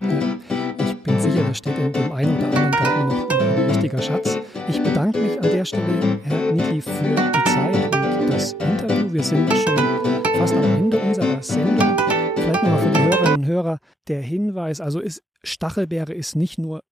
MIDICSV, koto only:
0, 0, Header, 1, 2, 480
1, 0, Start_track
1, 0, Key_signature, 1, "major"
1, 0, Tempo, 289575
1, 1775, Time_signature, 4, 2, 24, 8
1, 22137, End_track
2, 0, Start_track
2, 0, Title_t, "Koto"
2, 0, Program_c, 0, 107
2, 0, Note_on_c, 0, 67, 71
2, 1148, Note_off_c, 0, 67, 0
2, 4241, Note_on_c, 0, 66, 65
2, 4518, Note_on_c, 0, 70, 69
2, 4721, Note_on_c, 0, 71, 69
2, 4820, Note_off_c, 0, 70, 0
2, 5472, Note_on_c, 0, 72, 69
2, 5571, Note_off_c, 0, 71, 0
2, 7742, Note_off_c, 0, 66, 0
2, 8315, Note_off_c, 0, 72, 0
2, 11888, Note_on_c, 0, 66, 70
2, 12162, Note_on_c, 0, 70, 73
2, 12364, Note_on_c, 0, 69, 85
2, 12464, Note_off_c, 0, 70, 0
2, 13136, Note_on_c, 0, 67, 71
2, 13235, Note_off_c, 0, 66, 0
2, 15519, Note_off_c, 0, 69, 0
2, 15755, Note_on_c, 0, 69, 79
2, 16022, Note_on_c, 0, 72, 77
2, 16122, Note_off_c, 0, 72, 0
2, 16205, Note_on_c, 0, 71, 87
2, 16517, Note_off_c, 0, 67, 0
2, 16977, Note_off_c, 0, 69, 0
2, 16984, Note_on_c, 0, 69, 72
2, 19148, Note_off_c, 0, 71, 0
2, 19566, Note_on_c, 0, 67, 84
2, 19860, Note_on_c, 0, 71, 81
2, 19959, Note_off_c, 0, 71, 0
2, 20052, Note_off_c, 0, 69, 0
2, 20058, Note_on_c, 0, 69, 75
2, 20779, Note_off_c, 0, 67, 0
2, 20786, Note_on_c, 0, 67, 61
2, 21455, Note_off_c, 0, 69, 0
2, 21462, Note_on_c, 0, 69, 78
2, 21745, Note_on_c, 0, 72, 86
2, 21973, Note_on_c, 0, 71, 84
2, 22073, Note_off_c, 0, 72, 0
2, 22137, Note_off_c, 0, 67, 0
2, 22137, Note_off_c, 0, 69, 0
2, 22137, Note_off_c, 0, 71, 0
2, 22137, End_track
0, 0, End_of_file